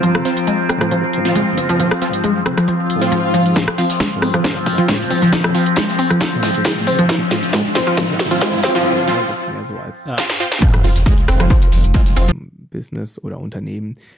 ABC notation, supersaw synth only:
X:1
M:4/4
L:1/16
Q:1/4=136
K:Cphr
V:1 name="Supersaw synth"
[F,CF]2 [F,CF] z8 [F,CF]4- [F,CF]- | [F,CF]2 [F,CF] z8 [F,CF]4- [F,CF] | z2 [F,CF] z8 [F,CF]4- [F,CF]- | [F,CF]2 [F,CF] z12 z |
z2 [F,CF] z8 [F,CF]4- [F,CF]- | [F,CF]2 [F,CF] z8 z [F,CF] z [F,CF] z | z2 [F,CF] z8 z [F,CF] z [F,CF] z |]